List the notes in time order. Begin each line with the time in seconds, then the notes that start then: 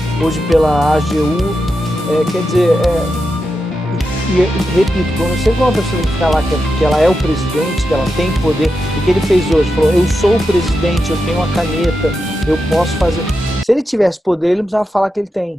Already playing: A#1 A#2 F3 A#4
0.07 A#3 D4 F4 A#4
0.20 A#2 C5, muted clean electric guitar stroke, open hi-hat
0.24 F3
0.35 A#3 D4 F4 A#4
0.50 D2 A#2 F3 A#3 D4 F4 A#4 D5, kick, open hi-hat
0.80 A#2 F3 A#3 D4 F4 A#4, open hi-hat
1.09 A#2 F3 A#3 D4 F4 A#4, snare, open hi-hat
1.24 A#3 D4 F4 A#4
1.39 A#1 A#2 F3 A#3 D4 F4 A#4, kick, open hi-hat
1.53 A#3 D4 F4 A#4
1.68 A#2 F3 A#3 D4 F4 A#4, kick, open hi-hat
1.84 snare
1.96 A#2 F3 A#3 D4 F4 A#4, open hi-hat
2.25 A#2 F3 A#3 D4 F4 A#4, snare, open hi-hat
2.40 A#3 D4 F4 A#4
2.55 A#2 F3, muted clean electric guitar stroke, open hi-hat
2.70 A#3 D4 F4 A#4
2.84 D2 A#2 F3 A#3 D4 F4 A#4, kick, open hi-hat
3.14 A#2 F3 A#3 D4 F4 A#4, open hi-hat
3.42 A#2 F3 A#3 D4 F4 A#4
3.57 A#3 D4 F4 A#4
3.70 A#2 F3 A#3 D4 F4 A#4
3.85 A#3 D4 F4 A#4
3.98 C2 C3 G3 C4 E4 G4 C5, kick, crash
4.17 snare
4.29 C4 E4 G4 C5
4.36 A4
4.43 C4 E4 G4 A#4 C5
4.58 C3 G3 C4 E4 G4 C5, snare, open hi-hat
4.87 E2 C4 E4 G4 C5, kick
5.00 C4 E4 G4 C5, muted distorted electric guitar stroke
5.16 G1 C5, open hi-hat
5.31 C4 E4 G4 C5, muted distorted electric guitar stroke
5.44 A1 C4 E4 G4 C5, kick
5.60 C4 E4 G4 C5
5.74 C3 G3 C4 E4 G4 C5, snare, open hi-hat
5.90 C4 E4 G4 C5
6.03 G1 C4 E4 G4 C5 E5, kick, snare
6.17 C4 E4 G4 C5
6.32 C2 C3 G3 C4 E4 G4 C5 D5, kick, open hi-hat
6.49 snare
6.62 C4 E4 G4 C5
6.75 C4 E4 G4 C5
6.90 C3 G3 C4 E4 G4 C5, snare, open hi-hat
6.95 E5
7.19 C2 C4 E4 G4 C5, kick
7.24 D5
7.35 C4 E4 G4 C5, muted distorted electric guitar stroke
7.50 open hi-hat
7.54 C5
7.64 C4 E4 G4 C5, muted distorted electric guitar stroke
7.77 G1 C4 E4 G4 C5, kick
7.92 C4 E4 G4 C5
8.06 C3 G3 C4 E4 G4 C5, snare, open hi-hat
8.21 C4 E4 G4 C5
8.35 A1 C4 E4 G4 C5, kick, snare
8.51 C4 E4 G4 C5
8.65 G1 G2 D3 G3 B3 D4 G4 B4, kick, open hi-hat
8.80 snare
8.94 G3 B3 D4 G4
9.08 G3 B3 D4 G4 A4
9.22 G2 D3 G3 B3 D4, snare, open hi-hat
9.27 G4
9.52 B1 G3 B3 D4 G4 B4, kick
9.65 G3 B3 D4 G4, muted distorted electric guitar stroke
9.80 D2 B4, open hi-hat
9.95 G3 B3 D4 G4, muted distorted electric guitar stroke
10.10 E1 G3 B3 D4 G4, kick
10.24 G3 B3 D4 G4
10.39 G2 D3 G3 B3 D4 G4, snare, open hi-hat
10.54 G3 B3 D4 G4
10.68 D2 G3 B3 D4 G4 E5, kick, snare
10.83 G3 B3 D4 G4
10.97 G1 G2 D3 G3 B3 D4 G4 D5, kick, open hi-hat
11.13 snare
11.26 G3 B3 D4 G4 D5
11.41 G3 B3 D4 G4
11.55 G2 D3 G3 B3 D4 G4 E5, snare, open hi-hat
11.84 G1 G3 B3 D4 G4 F5, kick
11.97 G3 B3 D4 G4, muted distorted electric guitar stroke
12.14 G5, open hi-hat
12.26 G3 B3 D4 G4, muted distorted electric guitar stroke
12.41 D2 G3 B3 D4 G4, kick
12.55 G3 B3 D4 G4
12.69 G2 D3 G3 B3 D4 G4, snare, open hi-hat
12.84 G3 B3 D4 G4
12.98 E1 G3 B3 D4 G4, kick
13.13 G3 B3 D4 G4
13.28 C2 C3 G3 C4 E4 G4 C5 E5, kick, crash
13.45 snare
13.58 C4 E4 G4 C5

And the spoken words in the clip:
hoje pela AGU. É, quer dizer, é, e, e, repito, quando, sempre quando uma pessoa tem que ficar lá que, é, que ela é o presidente, que ela tem poder, o que ele fez hoje, falou: eu sou o presidente, eu tenho a caneta, eu posso fazer. Se ele tivesse poder, ele não precisava falar que ele tem.